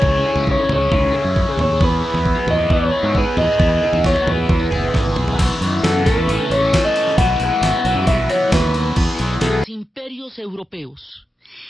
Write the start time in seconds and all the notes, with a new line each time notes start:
Already playing: C#4 E4 G#4 C#5
0.02 C#2, kick, floor tom
0.36 C#2, floor tom
0.47 kick
0.51 C#5
0.69 C#2 C#5, floor tom, mid tom
0.90 C#2 C#4 E4 G#4, kick, floor tom
1.13 E4 G#4
1.17 C#4
1.24 F#2
1.35 C#4 E4 G#4, kick
1.57 D#2 C#5, floor tom, mid tom
1.80 E2 B3 E4 G#4 B4, kick, floor tom
2.14 E2, floor tom
2.26 kick
2.47 E2 D#5, floor tom, mid tom
2.70 E2 C#5, kick, floor tom
2.91 B3 E4 G#4
3.03 G#2
3.13 B3 E4, kick
3.17 G#4 B4
3.37 E2 B3 E4 G#4 D#5, floor tom, mid tom
3.58 E2 B3 E4 G#4, kick, floor tom
3.93 E2, floor tom
4.04 C#5, kick, snare
4.16 floor tom
4.27 E2 B4, floor tom, mid tom
4.49 E2, kick, floor tom
4.71 F#1 E4 G#4, floor tom
4.75 B3
4.94 G#1 B3 E4 G#4, kick, snare
5.06 high tom
5.16 B1 B3 E4 G#4, mid tom
5.28 floor tom
5.38 B1 E3 F#3 B3 E4 F#4 B4, kick, open hi-hat, crash
5.60 F#2 B3 E4 F#4 B4, open hi-hat
5.83 F#2 E3 B3 E4 A4, snare, open hi-hat
5.87 F#4
6.05 A1 E3 A3 B3 C#4 E4 A4 B4, kick, snare, open hi-hat
6.17 E2
6.27 A1 E3 A3 C#4 E4 A4, open hi-hat
6.50 A1 E3 A3 C#4 E4 A4 C#5, open hi-hat
6.72 E3 A3 C#4 E4 A4, kick, snare, open hi-hat
6.85 D#5
6.94 A3 C#4 E4 A4, open hi-hat
7.07 snare
7.17 B1 E3 F#3 B3 E4 F#4 F#5, kick, open hi-hat
7.39 B1 B3 E4 F#4, open hi-hat
7.62 G#1 E3 B3 E4 F#4, snare, open hi-hat
7.85 B1 E3 B3 E4 F#4, open hi-hat
7.95 F#2
8.07 B1 E3 F#3 B3 E4 F#4 E5, kick, open hi-hat
8.29 E3 B3 E4 F#4 C#5, open hi-hat
8.52 D#2 E3 F#3 B3 E4 F#4 B4, kick, snare, open hi-hat
8.74 B3 E4 F#4, open hi-hat
8.96 E2 E3 B3 E4 F#4 G#4, kick, crash
9.18 B1 E4 G#4, open hi-hat
9.41 B1 B3 E4 G#4 A4, snare, open hi-hat